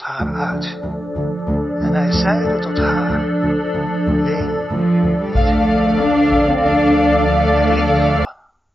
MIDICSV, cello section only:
0, 0, Header, 1, 2, 480
1, 0, Start_track
1, 0, Key_signature, -1, "minor"
1, 0, Tempo, 645161
1, 147, Time_signature, 4, 2, 24, 8
1, 6139, End_track
2, 0, Start_track
2, 0, Title_t, "Cello section"
2, 0, Program_c, 0, 48
2, 147, Note_on_c, 0, 38, 44
2, 206, Note_off_c, 0, 38, 0
2, 387, Note_on_c, 0, 38, 29
2, 447, Note_off_c, 0, 38, 0
2, 625, Note_on_c, 0, 38, 31
2, 684, Note_off_c, 0, 38, 0
2, 866, Note_on_c, 0, 38, 30
2, 925, Note_off_c, 0, 38, 0
2, 1101, Note_on_c, 0, 38, 43
2, 1161, Note_off_c, 0, 38, 0
2, 1350, Note_on_c, 0, 38, 36
2, 1409, Note_off_c, 0, 38, 0
2, 1589, Note_on_c, 0, 38, 39
2, 1649, Note_off_c, 0, 38, 0
2, 1827, Note_on_c, 0, 38, 38
2, 1887, Note_off_c, 0, 38, 0
2, 2070, Note_on_c, 0, 38, 53
2, 2130, Note_off_c, 0, 38, 0
2, 2311, Note_on_c, 0, 38, 36
2, 2371, Note_off_c, 0, 38, 0
2, 2549, Note_on_c, 0, 38, 42
2, 2609, Note_off_c, 0, 38, 0
2, 2793, Note_on_c, 0, 38, 36
2, 2853, Note_off_c, 0, 38, 0
2, 3033, Note_on_c, 0, 38, 50
2, 3092, Note_off_c, 0, 38, 0
2, 3267, Note_on_c, 0, 38, 36
2, 3326, Note_off_c, 0, 38, 0
2, 3504, Note_on_c, 0, 53, 56
2, 3506, Note_on_c, 0, 38, 38
2, 3565, Note_off_c, 0, 38, 0
2, 3746, Note_on_c, 0, 38, 38
2, 3806, Note_off_c, 0, 38, 0
2, 3840, Note_off_c, 0, 53, 0
2, 3868, Note_on_c, 0, 55, 47
2, 3985, Note_off_c, 0, 55, 0
2, 3986, Note_on_c, 0, 57, 52
2, 4457, Note_off_c, 0, 57, 0
2, 4463, Note_on_c, 0, 62, 59
2, 4825, Note_off_c, 0, 62, 0
2, 4827, Note_on_c, 0, 60, 53
2, 4940, Note_on_c, 0, 62, 56
2, 4947, Note_off_c, 0, 60, 0
2, 5423, Note_off_c, 0, 62, 0
2, 5424, Note_on_c, 0, 57, 58
2, 5893, Note_off_c, 0, 57, 0
2, 5902, Note_on_c, 0, 57, 59
2, 6139, Note_off_c, 0, 57, 0
2, 6139, End_track
0, 0, End_of_file